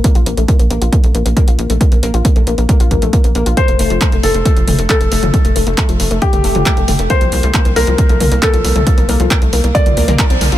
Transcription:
<<
  \new Staff \with { instrumentName = "Felt piano" } { \time 4/4 \key bes \major \tempo 4 = 136 r1 | r1 | c''4. a'4. a'4~ | a'4 r4 g'2 |
c''4. bes'4. a'4~ | a'4 r4 d''2 | }
  \new Staff \with { instrumentName = "Synth pluck" } { \time 4/4 \key bes \major bes16 f'16 bes16 a16 bes16 bes16 bes16 f'16 bes16 a16 bes16 bes16 bes16 f'16 bes16 a16 | bes16 bes16 bes16 f'16 bes16 a16 bes16 bes16 bes16 f'16 bes16 a16 bes16 bes16 bes16 f'16 | a16 a16 a16 f16 a16 a16 a16 a16 a16 f16 a16 a16 r16 a16 a16 f16 | a16 a16 a16 a16 a16 f16 a16 a16 r16 a16 a16 f16 a16 a16 a16 a16 |
bes16 f16 bes16 a16 bes16 bes16 bes16 f16 bes16 a16 bes16 bes16 r16 f16 bes16 a16 | bes16 bes16 bes16 f16 bes16 a16 bes16 bes16 r16 f16 bes16 bes16 bes'16 c'16 bes16 f'16 | }
  \new Staff \with { instrumentName = "Analog synth bass" } { \clef bass \time 4/4 \key bes \major r16 bes,,16 bes,,16 bes,,16 r16 bes,,16 bes,,16 bes,,16 r16 bes,,16 bes,,16 bes,,16 r16 bes,,16 bes,,16 bes,,16 | r16 bes,,16 bes,,16 bes,,16 r16 bes,,16 bes,,16 bes,,16 r16 bes,,16 bes,,16 bes,,16 r16 bes,,16 bes,,16 bes,,16 | r16 f,,16 f,,16 f,,16 r16 f,,16 f,,16 f,,16 r16 f,,16 f,,16 f,,16 r16 f,,16 f,,16 f,,16 | r16 f,,16 f,,16 f,,16 r16 f,,16 f,,16 f,,16 r16 f,,16 f,,16 f,,16 r16 f,,16 f,,16 f,,16 |
r16 c,16 c,16 c,16 r16 c,16 c,16 c,16 r16 c,16 c,16 c,16 r16 c,16 c,16 c,16 | r16 c,16 c,16 c,16 r16 c,16 c,16 c,16 r16 c,16 d,16 c,16 r16 c,16 c,16 bes,,16 | }
  \new DrumStaff \with { instrumentName = "Drums" } \drummode { \time 4/4 <hh bd>16 hh16 hh16 hh16 <hh bd>16 hh16 hh16 hh16 <hh bd>16 hh16 hh16 hh16 <hh bd>16 hh16 hh16 hh16 | <hh bd>16 hh16 hh16 hh16 <hh bd>16 hh16 hh16 hh16 <hh bd>16 hh16 <hh bd>16 hh16 <hh bd>16 hh16 hh16 hh16 | <hh bd>16 hh16 hho16 hh16 <hc hh bd>16 hh16 hho16 hh16 <hh bd>16 hh16 <hho toml>16 hh16 <hc hh bd>16 hh16 hho16 <hh toml>16 | <hh bd>16 hh16 hho16 hh16 <hc hh bd>16 hh16 hho16 hh16 <hh bd>16 <hh toml>16 hho16 <hh toml>16 <hc hh bd>16 hh16 <hho toml>16 hh16 |
<hh bd>16 hh16 hho16 hh16 <hc hh bd>16 hh16 hho16 hh16 <hh bd>16 hh16 <hho toml>16 hh16 <hc hh bd>16 hh16 hho16 <hh toml>16 | <hh bd>16 hh16 hho16 hh16 <hc hh bd>16 hh16 hho16 hh16 <hh bd>16 <hh toml>16 hho16 <hh toml>16 <hc hh bd>16 hh16 <hho toml>16 hh16 | }
>>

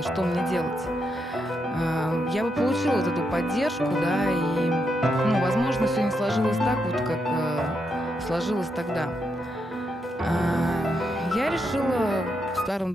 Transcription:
<<
  \new Staff \with { instrumentName = "Grand piano" } { \time 4/4 \key e \minor \tempo 4 = 95 << { r8 g''8 r2. | r8 g''8 r2. | r8 g''8 r4. a''8 r8 a''8 | r8 g''8 r2. |
r4. r16 e'''16 r4. r16 dis'''16 | } \\ { e''16 b'8 b'16 a'16 b'16 g''16 b'16 e''16 b'16 g''16 b'16 a'16 b'16 g''16 b'16 | d''16 b'8 b'16 a'16 b'16 g''16 b'16 d''16 b'16 g''16 b'16 a'16 b'16 g''16 b'16 | e''16 c''8 c''16 b'16 c''16 g''16 c''16 f''16 c''8 c''16 dis''16 b'8 b'16 | e''16 b'8 b'16 a'16 b'16 g''16 b'16 e''16 b'16 g''16 b'16 a'16 b'16 g''16 b'16 |
r1 | } >> }
  \new Staff \with { instrumentName = "Grand piano" } { \time 4/4 \key e \minor e,8 b8 r16 b8 r16 b,8 b8 r16 b8 r16 | g,8 b8 r16 b8 r16 d8 b8 r16 b8 r16 | c8 c'8 r16 c'8 r16 a,8 c'8 b,8 b8 | e,8 b8 r16 b8 r16 b,8 b8 r16 b8 r16 |
<e,, e,>16 b,16 b16 g'16 e''16 b'16 g''8 b,,16 fis,16 b16 a'16 dis''16 b'16 a''8 | }
>>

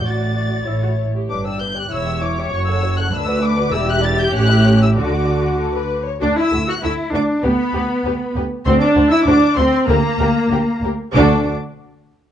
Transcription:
<<
  \new Staff \with { instrumentName = "Violin section" } { \time 2/4 \key d \major \tempo 4 = 97 a'''4. r8 | d'''16 e'''16 g'''16 fis'''16 e'''8 d'''8 | cis'''16 e'''8 fis'''16 e'''8 d'''8 | e'''16 fis'''16 a'''16 g'''16 fis'''8. e'''16 |
d'''4. r8 | d'''16 e'''8 fis'''16 e'''8 d'''8 | b''4. r8 | c'''16 d'''8 e'''16 d'''8 c'''8 |
bes''4. r8 | d'''8 r4. | }
  \new Staff \with { instrumentName = "Violin section" } { \time 2/4 \key d \major <fis' d''>4 <e' cis''>8. r16 | <d' b'>16 <g' d''>16 <d' b'>16 <g' d''>16 <e' cis''>16 <g' e''>16 <e' cis''>16 <g' e''>16 | <fis' cis''>16 <a' fis''>16 <fis' cis''>16 <a' fis''>16 <d' b'>16 <fis' d''>16 <d' b'>16 <fis' d''>16 | <e' d''>16 <g' e''>16 <e' d''>16 <g' e''>16 <cis' cis''>16 <e' e''>16 <cis' cis''>16 <e' e''>16 |
<a' d''>16 <fis' fis''>16 <a' d''>16 <fis' fis''>16 a'16 b'8 cis''16 | <fis' a'>8 <fis' a'>8 <fis' a'>8 <fis' a'>8 | <g' b'>8 <g' b'>8 <g' b'>8 <g' b'>8 | <fis' c''>8 <fis' c''>8 <fis' c''>8 <fis' c''>8 |
<g' bes'>8 <g' bes'>8 <g' bes'>8 <g' bes'>8 | <fis' a'>8 r4. | }
  \new Staff \with { instrumentName = "Viola section" } { \time 2/4 \key d \major fis'4 e'16 fis'8 g'16 | r4 cis''4~ | cis''4 b'4 | g'2 |
fis'4. r8 | d'16 e'8 fis'16 e'8 d'8 | b4. r8 | c'16 d'8 e'16 d'8 c'8 |
bes4. r8 | d'8 r4. | }
  \new Staff \with { instrumentName = "Cello section" } { \time 2/4 \key d \major a,4 a,8 r8 | g,4 e,4 | fis,4 d,4 | e,4 a,4 |
d4. r8 | d'16 e'8 fis'16 e'8 d'8 | b4. r8 | c'16 d'8 e'16 d'8 c'8 |
bes4. r8 | d'8 r4. | }
  \new Staff \with { instrumentName = "Double bass section" } { \clef bass \time 2/4 \key d \major a,,4 a,,8 r8 | g,,4 e,,4 | fis,,4 d,4 | e,,4 a,,4 |
d,4. r8 | d,8 d,8 d,8 d,8 | d,8 d,8 d,8 d,8 | d,8 d,8 d,8 d,8 |
d,8 d,8 d,8 d,8 | d,8 r4. | }
>>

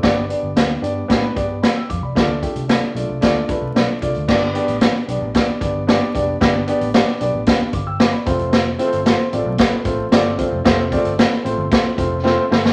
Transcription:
<<
  \new Staff \with { instrumentName = "Upright piano" } { \time 4/4 \key g \mixolydian \tempo 4 = 113 << { r2. <d'' b''>16 <g'' e'''>16 <f'' d'''>16 <d'' b''>16~ | <d'' b''>16 r2. r8. | r1 | r2 r8 <f'' d'''>16 <g'' e'''>16 <f'' d'''>16 <d'' b''>8 r16 |
r1 | r1 | } \\ { <b d' g' d''>8 <b d' g' d''>8 <b d' g' f''>8 <b d' g' d''>8 <b d' g' b'>8 <b d' g' d''>8 r4 | <a d' f' d''>8 <a d' f' g'>8 <a d' f' d''>8 <a d' f' d''>8 <a d' f' d''>8 <a d' f' b'>8 <a d' f' d''>8 <a d' f' d''>8 | <b d' g' d''>8 <b d' g' d''>8 <b d' g' d''>8 <b d' g' d''>8 <b d' g' d''>8 <b d' g' d''>8 <b d' g' d''>8 <b d' g' d''>8 | <b d' g' d''>8 <b d' g' d''>8 <b d' g' d''>8 <b d' g' d''>8 <b d' g' f''>8 r4 <a c' f' c''>8~ |
<a c' f' c''>8 <a c' f' c''>8 <a c' f' c''>8 <a c' f' d''>8 <a c' f' b'>8 <a c' f' c''>8 <a c' f' d''>8 <a c' f' c''>8 | <a c' f' c''>8 <a c' f' d''>8 <a c' f' b'>8 <a c' f' c''>8 <a c' f' c''>8 <a c' f' c''>8 <a c' f' c''>8 <a c' f' c''>8 | } >> }
  \new Staff \with { instrumentName = "Fingered electric bass" } { \clef bass \time 4/4 \key g \mixolydian g,,8. g,,16 d,8 g,8 a,8 g,8. r16 f,16 c,16 | d,8. c,8 r16 b,,16 c,16 d,8 r16 c,16 b,,16 r16 c,16 d,16 | g,,8. a,,8 r16 b,,16 a,,16 r8 g,,4 f,,8 | g,,8. a,,8 r16 b,,16 a,,16 r8 g,,4 f,,8~ |
f,,8. g,,8 r16 a,,16 b,,16 r8 a,,8 g,,8. f,,16 | r8. g,,8 r16 a,,16 g,,16 r8 f,,4 g,,8 | }
  \new DrumStaff \with { instrumentName = "Drums" } \drummode { \time 4/4 <hh bd sn>8 hh8 <hh sn>8 hh8 <hh bd sn>8 <hh bd>8 <hh sn>8 <hh bd>8 | <hh bd sn>8 <hh bd>16 hh16 <hh sn>8 hh8 <hh bd sn>8 <hh bd>8 <hh sn>8 <hh bd>16 hh16 | <cymc bd sn>8 hh16 hh16 <hh sn>8 hh8 <hh bd sn>8 <hh bd>8 <hh sn>8 <hh bd>8 | <hh bd sn>8 hh16 hh16 <hh sn>16 sn16 hh8 <hh bd sn>8 <hh bd>8 <hh sn>8 <hh bd>16 hh16 |
<hh sn>8 hh16 hh16 <hh sn>8 hh8 <hh bd sn>8 <hh bd>8 <hh sn>8 <hh bd>8 | <hh bd sn>8 <hh bd>16 hh16 <hh sn>16 sn16 hh8 <hh bd sn>8 <hh bd>8 sn8 sn16 sn16 | }
>>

